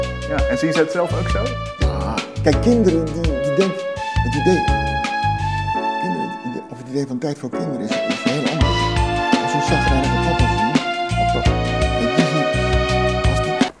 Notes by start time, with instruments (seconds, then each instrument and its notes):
Already playing: fingered electric bass B1, grand piano B3 D4 F#4 A4 C#5, violin section C#5
0.03 closed hi-hat
0.22 closed hi-hat
0.38 violin section C#5, kick, closed hi-hat
0.58 closed hi-hat
0.75 cross-stick, closed hi-hat
0.93 closed hi-hat
1.03 violin section E5
1.10 fingered electric bass A1, violin section D5, open hi-hat
1.30 kick, closed hi-hat
1.46 closed hi-hat
1.66 closed hi-hat
1.81 fingered electric bass C#2, grand piano B3 D4 F#4 A4 C#5, kick, closed hi-hat
2.01 closed hi-hat
2.18 cross-stick, closed hi-hat
2.36 fingered electric bass G#1, closed hi-hat
2.52 fingered electric bass A1, grand piano A3 C#4 E4 G#4 C#5, kick, closed hi-hat
2.72 closed hi-hat
2.88 closed hi-hat
3.07 cross-stick, closed hi-hat
3.24 violin section C#5, kick, closed hi-hat
3.44 closed hi-hat
3.60 cross-stick, closed hi-hat
3.79 closed hi-hat
3.96 violin section A5, muted fingered electric bass stroke, open hi-hat
4.16 fingered electric bass A1, kick, closed hi-hat
4.33 violin section G#5, closed hi-hat
4.52 closed hi-hat
4.68 fingered electric bass C#2, grand piano A3 C#4 E4 G#4 C#5, kick, closed hi-hat
4.87 closed hi-hat
5.04 violin section G#5, cross-stick, closed hi-hat
5.23 fingered electric bass G#1, closed hi-hat
5.39 fingered electric bass G1, violin section A5, open hi-hat
5.58 closed hi-hat
5.74 grand piano A3 C#4 E4 F#4 C#5
7.53 grand piano A3 C#4 E4 F#4 C#5
7.90 violin section E5, snare
8.10 snare
8.26 snare
8.45 snare
8.60 fingered electric bass A1, grand piano B3 D4 E4 A4 D5, horn section B3 D4 F4, string section F4 F5, violin section B5, kick, crash, muted triangle
8.67 grand piano F4
8.79 snare, closed hi-hat, muted triangle
8.91 violin section B5
8.96 violin section A5, kick, closed hi-hat, triangle
9.16 closed hi-hat, muted triangle
9.32 grand piano B3 D4 F4 A4 D5, snare, closed hi-hat, muted triangle
9.50 closed hi-hat, muted triangle
9.67 fingered electric bass B1, violin section G#5, closed hi-hat, triangle
9.87 kick, closed hi-hat, muted triangle
10.03 fingered electric bass B1, violin section A5, closed hi-hat, muted triangle
10.22 closed hi-hat, muted triangle
10.39 fingered electric bass A1, kick, closed hi-hat, triangle
10.58 closed hi-hat, muted triangle
10.75 violin section F5, snare, closed hi-hat, muted triangle
10.94 closed hi-hat, muted triangle
11.09 fingered electric bass A#1, violin section F5, closed hi-hat, triangle
11.29 closed hi-hat, muted triangle
11.45 fingered electric bass A1, grand piano B3 D#4 F#4 A4 C#5, horn section C#4 D#4 F#4, string section F#4 F#5, violin section D#5, kick, closed hi-hat, muted triangle
11.65 snare, closed hi-hat, muted triangle
11.81 kick, closed hi-hat, triangle
12.01 closed hi-hat, muted triangle
12.17 grand piano B3 D#4 F#4 A4 C#5, snare, closed hi-hat, muted triangle
12.36 closed hi-hat, muted triangle
12.53 fingered electric bass B1, open hi-hat, triangle
12.73 kick, closed hi-hat, muted triangle
12.88 fingered electric bass B1, closed hi-hat, muted triangle
13.07 closed hi-hat, muted triangle
13.24 fingered electric bass A1, kick, closed hi-hat, triangle
13.44 closed hi-hat, muted triangle
13.60 string section A4 A5, violin section F#5, snare, closed hi-hat, muted triangle